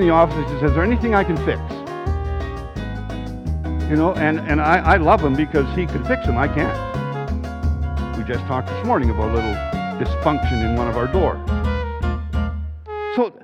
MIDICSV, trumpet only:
0, 0, Header, 1, 2, 480
1, 0, Start_track
1, 0, Tempo, 697674
1, 1900, Time_signature, 4, 2, 24, 8
1, 9063, End_track
2, 0, Start_track
2, 0, Title_t, "Trumpet"
2, 0, Program_c, 0, 56
2, 0, Note_on_c, 0, 68, 80
2, 104, Note_on_c, 0, 69, 79
2, 114, Note_off_c, 0, 68, 0
2, 207, Note_on_c, 0, 70, 84
2, 217, Note_off_c, 0, 69, 0
2, 321, Note_on_c, 0, 71, 79
2, 332, Note_off_c, 0, 70, 0
2, 447, Note_on_c, 0, 73, 91
2, 458, Note_off_c, 0, 71, 0
2, 585, Note_on_c, 0, 70, 75
2, 596, Note_off_c, 0, 73, 0
2, 685, Note_on_c, 0, 66, 83
2, 695, Note_off_c, 0, 70, 0
2, 804, Note_on_c, 0, 68, 94
2, 814, Note_off_c, 0, 66, 0
2, 940, Note_on_c, 0, 67, 78
2, 950, Note_off_c, 0, 68, 0
2, 1068, Note_on_c, 0, 58, 65
2, 1078, Note_off_c, 0, 67, 0
2, 1165, Note_on_c, 0, 61, 81
2, 1175, Note_off_c, 0, 58, 0
2, 1281, Note_on_c, 0, 65, 74
2, 1291, Note_off_c, 0, 61, 0
2, 1415, Note_on_c, 0, 67, 93
2, 1426, Note_off_c, 0, 65, 0
2, 1897, Note_off_c, 0, 67, 0
2, 4164, Note_on_c, 0, 76, 85
2, 4300, Note_on_c, 0, 77, 84
2, 4310, Note_off_c, 0, 76, 0
2, 4426, Note_on_c, 0, 75, 82
2, 4436, Note_off_c, 0, 77, 0
2, 4528, Note_on_c, 0, 73, 96
2, 4538, Note_off_c, 0, 75, 0
2, 4646, Note_on_c, 0, 72, 86
2, 4656, Note_off_c, 0, 73, 0
2, 4782, Note_on_c, 0, 71, 83
2, 4793, Note_off_c, 0, 72, 0
2, 4900, Note_off_c, 0, 71, 0
2, 4914, Note_on_c, 0, 68, 82
2, 4981, Note_off_c, 0, 68, 0
2, 5975, Note_on_c, 0, 71, 82
2, 6082, Note_on_c, 0, 69, 74
2, 6092, Note_off_c, 0, 71, 0
2, 6223, Note_on_c, 0, 70, 79
2, 6233, Note_off_c, 0, 69, 0
2, 6354, Note_on_c, 0, 73, 94
2, 6364, Note_off_c, 0, 70, 0
2, 6442, Note_on_c, 0, 78, 114
2, 6453, Note_off_c, 0, 73, 0
2, 6563, Note_on_c, 0, 76, 99
2, 6573, Note_off_c, 0, 78, 0
2, 6696, Note_on_c, 0, 77, 101
2, 6707, Note_off_c, 0, 76, 0
2, 6828, Note_on_c, 0, 68, 76
2, 6838, Note_off_c, 0, 77, 0
2, 6936, Note_on_c, 0, 73, 101
2, 6946, Note_off_c, 0, 68, 0
2, 7048, Note_on_c, 0, 77, 96
2, 7058, Note_off_c, 0, 73, 0
2, 7181, Note_on_c, 0, 78, 118
2, 7191, Note_off_c, 0, 77, 0
2, 7318, Note_on_c, 0, 77, 95
2, 7328, Note_off_c, 0, 78, 0
2, 7418, Note_on_c, 0, 73, 95
2, 7428, Note_off_c, 0, 77, 0
2, 7524, Note_on_c, 0, 75, 93
2, 7535, Note_off_c, 0, 73, 0
2, 7661, Note_on_c, 0, 74, 95
2, 7671, Note_off_c, 0, 75, 0
2, 7792, Note_on_c, 0, 65, 68
2, 7802, Note_off_c, 0, 74, 0
2, 7893, Note_on_c, 0, 68, 84
2, 7903, Note_off_c, 0, 65, 0
2, 8009, Note_on_c, 0, 71, 101
2, 8019, Note_off_c, 0, 68, 0
2, 8141, Note_on_c, 0, 70, 87
2, 8151, Note_off_c, 0, 71, 0
2, 8262, Note_off_c, 0, 70, 0
2, 8272, Note_on_c, 0, 65, 77
2, 8342, Note_off_c, 0, 65, 0
2, 8860, Note_on_c, 0, 68, 100
2, 9063, Note_off_c, 0, 68, 0
2, 9063, End_track
0, 0, End_of_file